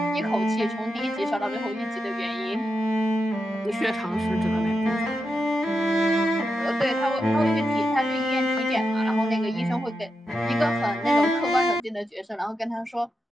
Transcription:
Already playing: F3 D4
0.21 A3
0.60 A#3
0.99 C4
1.19 D4
1.39 C4
1.77 A#3
2.55 A3
3.33 G3
3.70 A#3
4.10 F2 A3
4.86 A#3
5.07 C4
5.25 D4
5.64 G3 E4
6.42 A#3
6.81 C4
7.22 A2
7.41 E4
7.60 D4
7.98 C4
8.75 A3
9.53 F3
10.28 A#2 A#3
11.04 D4
11.23 E4
11.42 F4

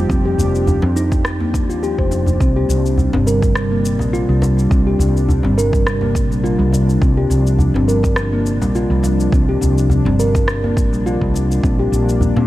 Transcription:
Already playing: F3 G4
0.09 F1 C4 D4, kick, cabasa
0.25 G4, djembe tone
0.38 F1, djembe bass, cabasa
0.55 cabasa
0.67 djembe bass, cabasa
0.82 F2 C4, djembe slap, djembe tone
0.96 D#4, cabasa
1.12 kick, djembe slap, cabasa
1.25 cross-stick, cabasa
1.40 A#3, djembe tone
1.54 kick, djembe tone, cabasa
1.69 D#2 F4, cabasa
1.83 G4, cabasa
1.98 F1 C5, kick
2.11 djembe tone, cabasa
2.27 djembe bass, cabasa
2.40 C2 C3 G3 C4, kick, cabasa
2.56 G4, djembe tone
2.69 C2, cabasa
2.86 cabasa
2.98 djembe bass, cabasa
3.13 G1 C4, djembe slap, djembe tone
3.27 A#4, cabasa
3.42 kick, djembe slap, cabasa
3.55 cross-stick, cabasa
3.72 A#3
3.85 cabasa
3.99 A#1 G3, djembe tone, cabasa
4.13 F4, cabasa
4.29 C2 G3
4.42 djembe slap, djembe tone, cabasa
4.59 cabasa
4.71 C2 C4, kick, cabasa
4.87 G4
4.99 C2, djembe bass, cabasa
5.17 cabasa
5.29 djembe bass, cabasa
5.43 G1 C4, djembe slap, djembe tone
5.58 A#4, cabasa
5.73 kick, djembe slap, cabasa
5.87 cross-stick, cabasa
6.01 A#3, djembe tone
6.15 kick, cabasa
6.30 A#1 G3, cabasa
6.44 F4, cabasa
6.59 C2 G3
6.73 djembe tone, cabasa
6.89 cabasa
7.01 C2 F3 C4, kick, cabasa
7.17 G4, djembe tone
7.30 C2, cabasa
7.47 cabasa
7.59 djembe bass, cabasa
7.74 G1 C4, djembe slap, djembe tone
7.88 A#4, cabasa
8.03 kick, djembe slap, cabasa
8.16 cross-stick, cabasa
8.33 A#3
8.46 cabasa
8.61 A#1 G3, djembe tone, cabasa
8.75 F4, cabasa
8.90 C2 G3
9.03 djembe slap, djembe tone, cabasa
9.20 cabasa
9.32 C2 C4, kick, cabasa
9.49 G4
9.61 C2, djembe bass, cabasa
9.78 cabasa
9.90 djembe bass, cabasa
10.05 G1 C4, djembe slap, djembe tone
10.19 A#4, cabasa
10.34 kick, djembe slap, cabasa
10.48 cross-stick, cabasa
10.64 A#3, djembe tone
10.77 kick, cabasa
10.92 A#1 G3, cabasa
11.06 F4, cabasa
11.21 C2 G3, kick
11.34 djembe tone, cabasa
11.51 cabasa
11.63 A#1 A#3 C4, kick, cabasa
11.79 G4, djembe tone
11.92 A#1, cabasa
12.09 cabasa
12.21 djembe bass, cabasa
12.36 A#2 C4, djembe slap, djembe tone

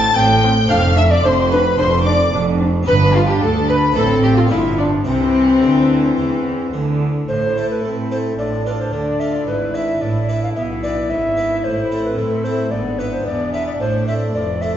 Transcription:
Already playing: A1 A2 C4 E4 A4 A5 A6
0.16 A1 A2 C4 G5 G6
0.43 C4
0.66 C4 D4 A4
0.70 F1 F2 D4 F5 F6
0.96 D4 E5 E6
1.11 D5 D6
1.24 F1 F2 D4 C5 C6
1.51 D4 B4 B5
1.77 F1 F2 D4 C5 C6
2.05 D4 D5 D6
2.33 F1 F2 D4
2.61 D4
2.83 B3 D4 G4 B5
2.87 G1 G2 D4 B4
3.14 F4 F5
3.28 G4 G5
3.40 D2 A4 A5
3.68 B4 B5
3.92 C4 E4
3.96 A1 A2 C4 A4 A5
4.23 G4 G5
4.37 F4 F5
4.48 G1 G2 F3 B3 E4 F4 E5
4.77 D4 D5
5.04 C2 C3 E3 C4 E4 C5
5.62 D2 D3
6.17 E2 E3
6.73 D2 D3
7.28 A1 A2 A3 E4 A4 C5
7.57 A3 E4 A4
7.70 B4
7.84 A2 A3 C4 A4
8.11 A3 E4 A4 C5
8.37 A1 A2 D4 F4 D5
8.66 D4 F4 A4 B4
8.79 C5
8.92 D2 D3 F4 D5
9.20 D4 F4 A4 E5
9.33 D5
9.47 G#1 G#2 E4 B4
9.74 D4 E4 B4 E5
10.01 A1 A2 A4 D5
10.29 D4 E4 B4 E5
10.43 F5
10.55 B1 B2 B3 G#4 E5
10.83 D4 E4 B4 D5
11.09 G#1 G#2 B3 B4 E5
11.37 D4 E4 B4
11.63 A1 A2 E4 C5
11.91 C4 E4 A4
12.05 B4
12.18 A2 A3 C4 E4 A4
12.44 C4 E4 A4 C5
12.71 G#1 G#2 B3 D4 B4 D5
12.99 B3 E4 B4
13.13 C5
13.25 E1 E2 B3 G#4 D5
13.53 B3 E4 B4 E5
13.67 D5
13.79 A1 A2 A3 A4 C5
14.07 C4 E4 A4 E5
14.33 F1 F2 A3 B4 D5
14.61 C4 E4 A4 E5

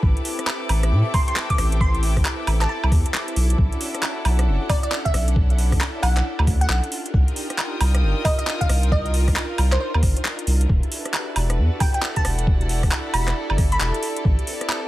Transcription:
Already playing: E4 G4 A4 B4 D6
0.03 A1 C4 E4, kick
0.17 closed hi-hat
0.25 open hi-hat
0.39 cross-stick, closed hi-hat
0.47 clap, high woodblock
0.66 A1 G5, open hi-hat, high woodblock
0.83 cross-stick, closed hi-hat
0.92 A2
1.14 C6, kick, open hi-hat, high woodblock
1.28 C6, closed hi-hat
1.36 clap
1.50 D6, kick, closed hi-hat
1.58 A1, cross-stick, open hi-hat
1.72 closed hi-hat
1.81 C6, kick
1.95 closed hi-hat
2.03 open hi-hat
2.17 kick, cross-stick, open hi-hat
2.25 clap, high woodblock
2.47 A1, open hi-hat, high woodblock
2.61 A5, cross-stick, clap, closed hi-hat
2.69 A5
2.83 C2, high woodblock
2.92 E2, kick, cross-stick, open hi-hat
3.06 closed hi-hat
3.14 clap
3.28 closed hi-hat
3.36 B1 C#4 D4 F#4 A4, open hi-hat
3.50 closed hi-hat
3.58 B1 F#5, kick
3.72 closed hi-hat
3.81 open hi-hat
3.95 cross-stick, closed hi-hat
4.03 clap, high woodblock
4.25 B1, open hi-hat, high woodblock
4.39 cross-stick, closed hi-hat
4.47 F#1
4.69 D5, kick, open hi-hat, high woodblock
4.83 D5, closed hi-hat
4.92 clap
5.05 E5, kick, closed hi-hat
5.14 B1 E4, cross-stick, open hi-hat
5.28 closed hi-hat
5.36 kick
5.50 closed hi-hat
5.58 open hi-hat
5.72 kick, cross-stick, open hi-hat
5.81 clap, high woodblock
6.03 B1 F#5, open hi-hat, high woodblock
6.17 cross-stick, clap, closed hi-hat
6.39 D2, high woodblock
6.47 kick, cross-stick, open hi-hat
6.61 F#5, closed hi-hat
6.69 B1 F#5, clap
6.84 closed hi-hat
6.92 D#4 F4 G4 A#4, open hi-hat
7.06 G5, closed hi-hat
7.11 C2 A#4, kick
7.23 D#6
7.28 closed hi-hat
7.36 open hi-hat
7.50 cross-stick, closed hi-hat
7.58 clap, high woodblock
7.81 C2, open hi-hat, high woodblock
7.95 cross-stick, closed hi-hat
8.03 G1
8.25 D#5, kick, open hi-hat, high woodblock
8.39 D#5, closed hi-hat
8.47 clap
8.61 F5, kick, closed hi-hat
8.69 C2 F4, cross-stick, open hi-hat
8.83 closed hi-hat
8.92 D#5, kick
9.06 closed hi-hat
9.14 open hi-hat
9.28 kick, cross-stick, open hi-hat
9.36 clap, high woodblock
9.58 C2, open hi-hat, high woodblock
9.72 C5, cross-stick, clap, closed hi-hat
9.81 C5
9.94 D#2, high woodblock
10.03 G1, kick, cross-stick, open hi-hat
10.17 closed hi-hat
10.25 clap
10.39 closed hi-hat
10.47 C2, open hi-hat
10.61 closed hi-hat
10.69 E1 E4 F#4 G4 B4, kick
10.83 closed hi-hat
10.92 A4, open hi-hat
10.96 D5
11.05 cross-stick, closed hi-hat
11.14 clap, high woodblock
11.36 E1, open hi-hat, high woodblock
11.42 F#5
11.50 cross-stick, closed hi-hat
11.58 E2
11.80 G5, kick, open hi-hat, high woodblock
11.94 G5, closed hi-hat
12.02 clap
12.16 A5, kick, closed hi-hat
12.25 E1, cross-stick, open hi-hat
12.39 closed hi-hat
12.47 A4, kick
12.61 closed hi-hat
12.69 open hi-hat
12.83 kick, cross-stick, open hi-hat
12.91 clap, high woodblock
13.14 E1 B5, open hi-hat, high woodblock
13.28 cross-stick, clap, closed hi-hat
13.50 G1, high woodblock
13.58 kick, cross-stick, open hi-hat
13.72 B5, closed hi-hat
13.80 E1 B5, clap
13.94 closed hi-hat
14.03 open hi-hat
14.17 closed hi-hat
14.25 A1 C4 E4 B4, kick
14.39 closed hi-hat
14.47 open hi-hat
14.61 cross-stick, closed hi-hat
14.70 G5, clap, high woodblock

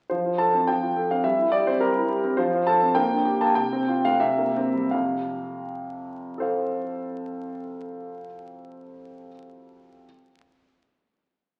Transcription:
0.10 F3 C5
0.26 F4
0.38 A4 A5
0.54 C4
0.67 F3 G5
0.83 F4
0.97 A4
1.11 C4 F5
1.24 G3 E5
1.38 E4
1.52 G4 D5
1.67 C4 C5
1.80 G3 A#4
1.96 E4
2.09 G4
2.24 C4
2.37 F3 C5
2.54 F4
2.67 A4 A5
2.82 C4
2.95 A#3 G5
3.11 D4
3.25 G4
3.41 A#3 A5
3.55 C3 G5
3.73 C4
3.88 F4
4.05 A3 F5
4.20 C3 E5
4.38 A#3
4.57 C4
4.74 G3
4.91 F2 C3 F5
6.38 A4 C5 F5

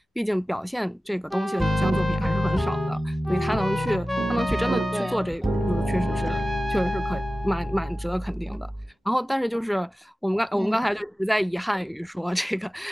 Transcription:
1.31 G4
1.59 G#1 D#3 C5
1.81 F3 A#3 D#4 G#4 C5
1.91 D#3 C5
2.21 A1 D#3 B4 C5
2.56 D#2 C3 G#4
3.24 A#2 G4
3.52 B1 D#3
3.57 B4
3.87 D#3 B4
4.06 F#3 C#5
4.16 F3 A#3 D#4 G#4 C#5
4.37 F#3 D#5
4.49 B1
4.68 F#3 B3 F4 A#4 D#5
5.31 muted upright bass stroke
5.43 G#1 G#2 C3 G3 G#3 C4 A#4 G#5
5.78 D5
5.85 F5
5.93 G#5
6.02 C6
6.12 D#6
6.23 G6
6.34 A#6
6.47 D7

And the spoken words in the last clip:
毕竟表现这个东西的影像作品还是很少的，所以他能去，他能去真的去做这个，就是确实是，确实是可蛮蛮值得肯定的。然后，但是就是我们刚我们刚才就一直在遗憾于说这个